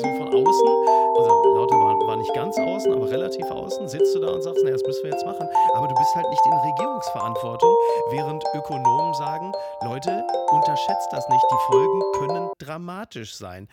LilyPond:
\new Staff \with { instrumentName = "Music box" } { \time 3/4 \key g \dorian \tempo 4 = 72 << { g''8 bes''16 g''16 a''8 bes''8 a''4 | e''2 r4 | f''8 a''8 g''8 a''8 d'''8 c'''8 | bes''4 g''8 bes''4. |
\key d \dorian f''16 g''16 a''8 g''8 a''16 c'''16 b''8 b''8 | } \\ { \tuplet 3/2 { c'8 g'8 bes'8 e''8 bes'8 g'8 d'8 a'8 <a' f''>8 } | \tuplet 3/2 { c'8 g'8 c''8 g''8 c''8 g'8 c''8 g'8 c''8 } | \tuplet 3/2 { f'8 f''8 c''8 a''8 c''8 f''8 c''8 f''8 c''8 } | \tuplet 3/2 { bes'8 d''8 g''8 d''8 g''8 d''8 g''8 d''8 g''8 } |
\tuplet 3/2 { f'8 c''8 d''8 f''8 d''8 c''8 g'8 d''8 <d'' f''>8 } | } >> }